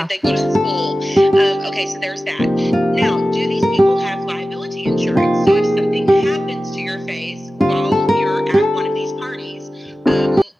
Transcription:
0, 0, Header, 1, 3, 480
1, 0, Start_track
1, 0, Tempo, 613497
1, 188, Time_signature, 4, 2, 24, 8
1, 8152, End_track
2, 0, Start_track
2, 0, Title_t, "Nylon-string guitar"
2, 0, Program_c, 0, 24
2, 190, Note_on_c, 0, 65, 65
2, 430, Note_on_c, 0, 69, 73
2, 436, Note_off_c, 0, 65, 0
2, 878, Note_off_c, 0, 69, 0
2, 911, Note_on_c, 0, 67, 64
2, 1024, Note_off_c, 0, 67, 0
2, 1039, Note_on_c, 0, 67, 59
2, 1725, Note_off_c, 0, 67, 0
2, 2135, Note_on_c, 0, 65, 67
2, 2361, Note_on_c, 0, 69, 71
2, 2369, Note_off_c, 0, 65, 0
2, 2833, Note_off_c, 0, 69, 0
2, 2837, Note_on_c, 0, 70, 78
2, 2959, Note_off_c, 0, 70, 0
2, 2962, Note_on_c, 0, 67, 64
2, 3764, Note_off_c, 0, 67, 0
2, 4045, Note_on_c, 0, 65, 75
2, 4277, Note_off_c, 0, 65, 0
2, 4280, Note_on_c, 0, 68, 80
2, 4754, Note_off_c, 0, 68, 0
2, 4757, Note_on_c, 0, 67, 75
2, 4863, Note_off_c, 0, 67, 0
2, 4872, Note_on_c, 0, 67, 64
2, 5561, Note_off_c, 0, 67, 0
2, 5951, Note_on_c, 0, 65, 73
2, 6191, Note_off_c, 0, 65, 0
2, 6194, Note_on_c, 0, 69, 76
2, 6319, Note_off_c, 0, 69, 0
2, 6327, Note_on_c, 0, 70, 82
2, 6677, Note_off_c, 0, 70, 0
2, 6681, Note_on_c, 0, 69, 71
2, 7364, Note_off_c, 0, 69, 0
2, 8115, Note_on_c, 0, 67, 65
2, 8152, Note_off_c, 0, 67, 0
2, 8152, End_track
3, 0, Start_track
3, 0, Title_t, "Grand piano"
3, 0, Program_c, 1, 0
3, 182, Note_on_c, 1, 50, 46
3, 188, Note_on_c, 1, 55, 43
3, 189, Note_on_c, 1, 65, 43
3, 190, Note_on_c, 1, 60, 42
3, 190, Note_on_c, 1, 69, 51
3, 1835, Note_off_c, 1, 50, 0
3, 1838, Note_off_c, 1, 55, 0
3, 1839, Note_off_c, 1, 65, 0
3, 1839, Note_off_c, 1, 69, 0
3, 1840, Note_off_c, 1, 60, 0
3, 1870, Note_on_c, 1, 53, 48
3, 1871, Note_on_c, 1, 48, 57
3, 1875, Note_on_c, 1, 58, 50
3, 1877, Note_on_c, 1, 63, 52
3, 1880, Note_on_c, 1, 67, 61
3, 3760, Note_off_c, 1, 48, 0
3, 3760, Note_off_c, 1, 53, 0
3, 3762, Note_off_c, 1, 58, 0
3, 3763, Note_off_c, 1, 63, 0
3, 3764, Note_off_c, 1, 67, 0
3, 3793, Note_on_c, 1, 48, 43
3, 3796, Note_on_c, 1, 58, 40
3, 3797, Note_on_c, 1, 53, 41
3, 3798, Note_on_c, 1, 69, 51
3, 3800, Note_on_c, 1, 63, 43
3, 4014, Note_off_c, 1, 48, 0
3, 4017, Note_off_c, 1, 53, 0
3, 4019, Note_off_c, 1, 58, 0
3, 4019, Note_off_c, 1, 63, 0
3, 4026, Note_on_c, 1, 48, 47
3, 4029, Note_on_c, 1, 53, 46
3, 4031, Note_on_c, 1, 58, 46
3, 4031, Note_on_c, 1, 63, 45
3, 4034, Note_off_c, 1, 69, 0
3, 4034, Note_on_c, 1, 79, 55
3, 5917, Note_off_c, 1, 48, 0
3, 5919, Note_off_c, 1, 53, 0
3, 5919, Note_off_c, 1, 58, 0
3, 5920, Note_off_c, 1, 63, 0
3, 5921, Note_off_c, 1, 79, 0
3, 5948, Note_on_c, 1, 50, 48
3, 5949, Note_on_c, 1, 55, 46
3, 5952, Note_on_c, 1, 60, 44
3, 5955, Note_on_c, 1, 67, 54
3, 5956, Note_on_c, 1, 65, 46
3, 7837, Note_off_c, 1, 50, 0
3, 7838, Note_off_c, 1, 55, 0
3, 7839, Note_off_c, 1, 60, 0
3, 7841, Note_off_c, 1, 67, 0
3, 7842, Note_off_c, 1, 65, 0
3, 7867, Note_on_c, 1, 60, 65
3, 7869, Note_on_c, 1, 50, 73
3, 7870, Note_on_c, 1, 55, 68
3, 7871, Note_on_c, 1, 65, 66
3, 7874, Note_on_c, 1, 69, 78
3, 8086, Note_off_c, 1, 50, 0
3, 8086, Note_off_c, 1, 60, 0
3, 8087, Note_off_c, 1, 55, 0
3, 8088, Note_off_c, 1, 65, 0
3, 8089, Note_off_c, 1, 69, 0
3, 8111, Note_on_c, 1, 50, 66
3, 8115, Note_on_c, 1, 55, 58
3, 8117, Note_on_c, 1, 60, 55
3, 8119, Note_on_c, 1, 65, 58
3, 8119, Note_on_c, 1, 69, 65
3, 8152, Note_off_c, 1, 50, 0
3, 8152, Note_off_c, 1, 55, 0
3, 8152, Note_off_c, 1, 60, 0
3, 8152, Note_off_c, 1, 65, 0
3, 8152, Note_off_c, 1, 69, 0
3, 8152, End_track
0, 0, End_of_file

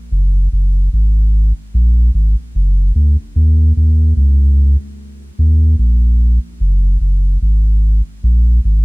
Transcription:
0, 0, Header, 1, 2, 480
1, 0, Start_track
1, 0, Tempo, 811908
1, 61, Time_signature, 4, 2, 24, 8
1, 5230, End_track
2, 0, Start_track
2, 0, Title_t, "Sub bass"
2, 0, Program_c, 0, 38
2, 68, Note_on_c, 0, 30, 101
2, 285, Note_off_c, 0, 30, 0
2, 310, Note_on_c, 0, 30, 88
2, 526, Note_off_c, 0, 30, 0
2, 550, Note_on_c, 0, 32, 98
2, 902, Note_off_c, 0, 32, 0
2, 1030, Note_on_c, 0, 34, 112
2, 1246, Note_off_c, 0, 34, 0
2, 1267, Note_on_c, 0, 32, 94
2, 1393, Note_off_c, 0, 32, 0
2, 1509, Note_on_c, 0, 30, 99
2, 1725, Note_off_c, 0, 30, 0
2, 1747, Note_on_c, 0, 38, 92
2, 1872, Note_off_c, 0, 38, 0
2, 1985, Note_on_c, 0, 39, 106
2, 2203, Note_off_c, 0, 39, 0
2, 2228, Note_on_c, 0, 39, 94
2, 2445, Note_off_c, 0, 39, 0
2, 2463, Note_on_c, 0, 37, 96
2, 2818, Note_off_c, 0, 37, 0
2, 3185, Note_on_c, 0, 39, 98
2, 3403, Note_off_c, 0, 39, 0
2, 3421, Note_on_c, 0, 34, 93
2, 3777, Note_off_c, 0, 34, 0
2, 3904, Note_on_c, 0, 30, 104
2, 4122, Note_off_c, 0, 30, 0
2, 4142, Note_on_c, 0, 30, 88
2, 4362, Note_off_c, 0, 30, 0
2, 4386, Note_on_c, 0, 32, 93
2, 4740, Note_off_c, 0, 32, 0
2, 4868, Note_on_c, 0, 34, 109
2, 5085, Note_off_c, 0, 34, 0
2, 5111, Note_on_c, 0, 32, 93
2, 5230, Note_off_c, 0, 32, 0
2, 5230, End_track
0, 0, End_of_file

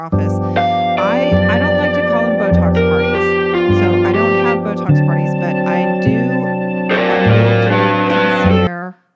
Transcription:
0, 0, Header, 1, 4, 480
1, 0, Start_track
1, 0, Tempo, 792602
1, 78, Time_signature, 12, 3, 24, 8
1, 5251, End_track
2, 0, Start_track
2, 0, Title_t, "Lead electric guitar"
2, 0, Program_c, 0, 29
2, 347, Note_on_c, 0, 77, 61
2, 566, Note_off_c, 0, 77, 0
2, 594, Note_on_c, 0, 74, 56
2, 1632, Note_off_c, 0, 74, 0
2, 1676, Note_on_c, 0, 70, 55
2, 1890, Note_off_c, 0, 70, 0
2, 1906, Note_on_c, 0, 67, 57
2, 2125, Note_off_c, 0, 67, 0
2, 2147, Note_on_c, 0, 65, 57
2, 2482, Note_off_c, 0, 65, 0
2, 2509, Note_on_c, 0, 67, 62
2, 2727, Note_off_c, 0, 67, 0
2, 4183, Note_on_c, 0, 70, 55
2, 4188, Note_on_c, 0, 74, 62
2, 4406, Note_off_c, 0, 74, 0
2, 4410, Note_off_c, 0, 70, 0
2, 4419, Note_on_c, 0, 70, 56
2, 4424, Note_on_c, 0, 74, 59
2, 4632, Note_off_c, 0, 70, 0
2, 4644, Note_off_c, 0, 74, 0
2, 4667, Note_on_c, 0, 62, 51
2, 4673, Note_on_c, 0, 71, 49
2, 4877, Note_off_c, 0, 62, 0
2, 4887, Note_off_c, 0, 71, 0
2, 4907, Note_on_c, 0, 62, 53
2, 4911, Note_on_c, 0, 71, 58
2, 5116, Note_off_c, 0, 62, 0
2, 5127, Note_off_c, 0, 71, 0
2, 5152, Note_on_c, 0, 69, 63
2, 5251, Note_off_c, 0, 69, 0
2, 5251, End_track
3, 0, Start_track
3, 0, Title_t, "Tonewheel organ"
3, 0, Program_c, 1, 16
3, 74, Note_on_c, 1, 62, 49
3, 74, Note_on_c, 1, 67, 45
3, 75, Note_on_c, 1, 53, 46
3, 79, Note_on_c, 1, 59, 46
3, 2933, Note_off_c, 1, 53, 0
3, 2933, Note_off_c, 1, 62, 0
3, 2933, Note_off_c, 1, 67, 0
3, 2935, Note_off_c, 1, 59, 0
3, 2960, Note_on_c, 1, 60, 52
3, 2962, Note_on_c, 1, 81, 52
3, 2964, Note_on_c, 1, 54, 52
3, 2964, Note_on_c, 1, 62, 47
3, 5251, Note_off_c, 1, 54, 0
3, 5251, Note_off_c, 1, 60, 0
3, 5251, Note_off_c, 1, 62, 0
3, 5251, Note_off_c, 1, 81, 0
3, 5251, End_track
4, 0, Start_track
4, 0, Title_t, "Fingered electric bass"
4, 0, Program_c, 2, 33
4, 74, Note_on_c, 2, 43, 61
4, 775, Note_off_c, 2, 43, 0
4, 796, Note_on_c, 2, 42, 64
4, 1496, Note_off_c, 2, 42, 0
4, 1519, Note_on_c, 2, 41, 54
4, 2217, Note_off_c, 2, 41, 0
4, 2232, Note_on_c, 2, 43, 69
4, 2934, Note_off_c, 2, 43, 0
4, 2957, Note_on_c, 2, 50, 61
4, 3656, Note_off_c, 2, 50, 0
4, 3671, Note_on_c, 2, 48, 68
4, 4372, Note_off_c, 2, 48, 0
4, 4392, Note_on_c, 2, 45, 53
4, 5093, Note_off_c, 2, 45, 0
4, 5112, Note_on_c, 2, 42, 75
4, 5251, Note_off_c, 2, 42, 0
4, 5251, End_track
0, 0, End_of_file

